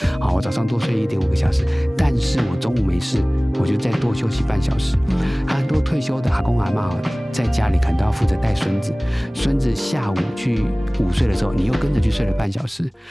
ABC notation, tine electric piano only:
X:1
M:4/4
L:1/8
Q:"Swing 16ths" 1/4=77
K:Cdor
V:1 name="Tine electric piano"
[C,B,CEB] [C,CDEc]3 z [C,CDEG]2 z | [C,CEGA] [C,CEGA]3 z [C,CEGA]2 z | [B,,B,DGc] [B,,D,B,CGc]3 z [B,,B,DGcd]2 z | [G,DFAB] [G,DFAB]3 z [G,DFAB] [G,DF_A=B]2 |]